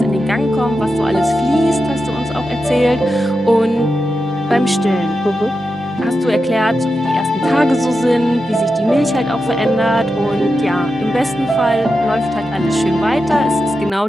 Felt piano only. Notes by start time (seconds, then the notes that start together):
0.00 D2
0.38 A4
0.77 A2
1.14 F5
1.52 A3 D4 F4 E5
2.64 D5
3.01 G2 C5
3.76 D3 A#4
4.50 G3 F4 G4
5.98 F2
6.33 C5
6.69 C3
7.05 A5
7.42 E3 C4 A4 F5
8.52 E5
8.88 C2 D5
9.46 A#4
9.64 G2 C5
10.38 C4 D4 G4
11.48 E5
11.85 D2 F5
12.58 A2
13.31 A3 D4 F4 A5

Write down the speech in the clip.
in den Gang kommt, was so alles fließt, hast du uns auch erzählt und beim Stillen Mhm. Hast du erklärt, so wie die ersten Tage so sind, wie sich die Milch halt auch verändert und ja, im besten Fall läuft halt alles schön weiter, es ist genau